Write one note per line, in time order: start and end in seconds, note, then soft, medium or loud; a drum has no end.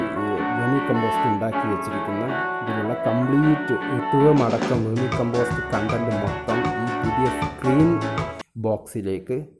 0.00 0.13 E3 medium
0.00 0.12 A3 medium
0.00 0.12 C#4 medium
0.00 0.13 C#4 medium
0.00 0.13 E4 medium
0.00 0.13 E4 loud
0.16 0.37 F#3 loud
0.16 0.38 D4 medium
0.16 0.37 F#4 loud
0.37 0.50 F#3 medium
0.37 0.89 F#3 loud
0.37 0.51 A3 medium
0.37 0.51 D4 loud
0.37 0.89 D4 medium
0.37 0.89 F#4 loud
0.75 0.89 F#3 medium
0.75 0.89 A3 medium
0.75 0.89 D4 medium
0.93 1.31 A3 loud
0.93 1.31 F#4 loud
0.93 1.31 A4 loud
1.13 1.27 F#3 medium
1.13 1.27 A3 medium
1.13 1.27 D4 loud
1.52 2.03 C#3 loud
1.52 1.65 F#3 medium
1.52 1.65 A3 medium
1.52 2.03 A3 medium
1.52 2.03 C#4 loud
1.52 1.65 D4 medium
1.90 2.03 E3 medium
1.90 2.04 A3 medium
1.90 2.04 C#4 medium
2.06 2.27 E3 medium
2.06 2.27 C#4 medium
2.06 2.27 E4 medium
2.28 2.41 E3 medium
2.28 2.79 F#3 medium
2.28 2.41 A3 medium
2.28 2.42 C#4 medium
2.28 2.79 D4 medium
2.28 2.79 F#4 loud
2.66 2.80 E3 medium
2.66 2.80 A3 medium
2.66 2.80 C#4 loud
2.83 3.21 E3 medium
2.83 3.22 C#4 medium
2.83 3.21 E4 loud
3.04 3.18 E3 medium
3.04 3.18 A3 medium
3.04 3.18 C#4 medium
3.21 3.42 F#3 medium
3.21 3.43 D4 medium
3.21 3.42 F#4 loud
3.43 3.56 F#3 medium
3.43 3.94 F#3 medium
3.43 3.56 A3 medium
3.43 3.56 D4 medium
3.43 3.94 D4 medium
3.43 3.94 F#4 loud
3.81 3.94 F#3 medium
3.81 3.94 A3 medium
3.81 3.95 D4 medium
3.98 4.33 A3 medium
3.98 4.34 F#4 medium
3.98 4.33 A4 loud
4.19 4.33 F#3 medium
4.19 4.33 A3 loud
4.19 4.33 D4 medium
4.36 snare medium
4.49 snare medium
4.58 4.71 F#3 medium
4.58 4.71 A3 medium
4.58 4.71 D4 medium
4.58 snare loud
4.74 5.07 A1 loud
4.74 kick loud
4.74 closed hi-hat medium
4.74 cabasa medium
4.96 5.09 E3 medium
4.96 5.10 A3 medium
4.96 5.10 C#4 loud
4.96 closed hi-hat loud
4.96 cabasa medium
5.12 5.32 E3 medium
5.12 5.33 C#4 medium
5.12 5.32 E4 medium
5.12 kick loud
5.12 cross-stick loud
5.12 closed hi-hat medium
5.12 cabasa medium
5.34 5.47 E3 medium
5.34 5.71 F#3 medium
5.34 5.48 A3 medium
5.34 5.48 C#4 medium
5.34 5.72 D4 medium
5.34 5.71 F#4 loud
5.34 closed hi-hat loud
5.34 cabasa medium
5.50 5.83 C#2 loud
5.50 kick loud
5.50 closed hi-hat medium
5.50 cabasa medium
5.72 5.86 E3 medium
5.72 5.80 F#3 medium
5.72 5.86 A3 medium
5.72 5.86 C#4 loud
5.72 5.80 D4 medium
5.72 5.80 F#4 medium
5.72 closed hi-hat loud
5.72 cabasa medium
5.88 6.07 A1 medium
5.88 6.24 E3 medium
5.88 6.24 C#4 medium
5.88 6.24 E4 medium
5.88 kick loud
5.88 cross-stick loud
5.88 closed hi-hat medium
5.88 cabasa medium
6.10 6.24 A1 medium
6.10 6.24 E3 medium
6.10 6.24 A3 medium
6.10 6.24 C#4 medium
6.10 closed hi-hat medium
6.10 cabasa medium
6.27 6.60 D2 loud
6.27 6.37 F#3 medium
6.27 6.38 D4 medium
6.27 6.37 F#4 loud
6.27 kick loud
6.27 closed hi-hat medium
6.27 cabasa soft
6.48 7.00 F#3 loud
6.48 6.62 A3 medium
6.48 6.62 D4 medium
6.48 7.00 D4 medium
6.48 7.00 F#4 loud
6.48 6.62 F#4 medium
6.48 closed hi-hat loud
6.48 cabasa medium
6.65 6.98 A1 medium
6.65 kick loud
6.65 cross-stick loud
6.65 closed hi-hat medium
6.65 cabasa medium
6.87 7.00 A3 medium
6.87 7.00 D4 medium
6.87 7.01 F#4 medium
6.87 closed hi-hat loud
6.87 cabasa medium
7.04 7.36 C#2 loud
7.04 7.42 A3 loud
7.04 7.42 F#4 loud
7.04 7.42 A4 loud
7.04 kick loud
7.04 closed hi-hat medium
7.04 cabasa soft
7.25 7.38 A3 loud
7.25 7.39 D4 loud
7.25 7.39 F#4 loud
7.25 closed hi-hat medium
7.25 cabasa medium
7.41 7.60 D2 loud
7.41 kick loud
7.41 cross-stick loud
7.41 closed hi-hat medium
7.41 cabasa medium
7.64 7.78 E1 medium
7.64 8.15 C#3 medium
7.64 7.77 A3 medium
7.64 8.15 A3 medium
7.64 8.15 C#4 loud
7.64 7.77 D4 medium
7.64 7.77 F#4 medium
7.64 closed hi-hat medium
7.64 cabasa medium
7.80 8.12 A1 loud
7.80 kick loud
7.80 closed hi-hat medium
7.80 cabasa medium
8.01 8.15 E3 medium
8.01 8.15 A3 loud
8.01 8.15 C#4 loud
8.01 closed hi-hat loud
8.01 cabasa medium
8.18 8.41 E2 loud
8.18 8.28 E3 medium
8.18 8.29 C#4 medium
8.18 8.28 E4 medium
8.18 kick loud
8.18 cross-stick loud
8.18 closed hi-hat medium
8.18 cabasa medium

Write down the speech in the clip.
വേമി കമ്പോസ്റ്റ് ഉണ്ടാക്കി വെച്ചിരിക്കുന്ന ഇതിലുള്ള കംപ്ലീറ്റ് എത്തുവമടക്കം വേമി കമ്പോസ്റ്റ് കണ്ടന്റ് മൊത്തം ഈ പുതിയ സ്ക്രീൻ ബോക്സിലേക്ക്